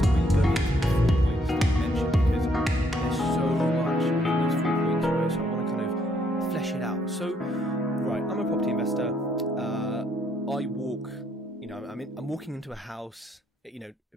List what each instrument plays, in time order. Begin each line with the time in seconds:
Already playing: supersaw synth F#3 C#4 E4 G#4 A#4
0.03 tine electric piano E3 A#3 C#4 F#4, kick, closed hi-hat
0.30 fingered electric bass F#1, closed hi-hat
0.43 tine electric piano E3 A#3 C#4 F#4
0.56 finger snap, kick, closed hi-hat
0.70 fingered electric bass C#2
0.82 fingered electric bass A1, tine electric piano E3 A#3 C#4 F#4, finger snap, closed hi-hat
0.96 fingered electric bass A#1
1.08 supersaw synth B2 D#4 A#4, tine electric piano D#3 A#3 B3 F#4, kick
1.49 tine electric piano D#3 A#3 B3 F#4
1.61 finger snap, kick
1.75 tine electric piano D#3 A#3 B3 F#4
2.14 tine electric piano D#3 A#3 B3 F#4, kick
2.54 tine electric piano D#3 A#3 B3 F#4
2.67 finger snap, kick
2.93 tine electric piano D#3 A#3 B3 F#4, finger snap
3.19 supersaw synth C#3 G#3 E4, tine electric piano E3 B3 C#4 G#4
3.59 tine electric piano E3 B3 C#4 D#4
3.86 tine electric piano E3 B3 C#4 G#4
4.25 tine electric piano E3 B3 C#4 G#4
4.65 tine electric piano E3 B3 C#4 G#4
5.03 tine electric piano E3 B3 C#4 A#4
5.30 supersaw synth F#3 C4
7.40 supersaw synth C#3 G#3 B3 D#4 E4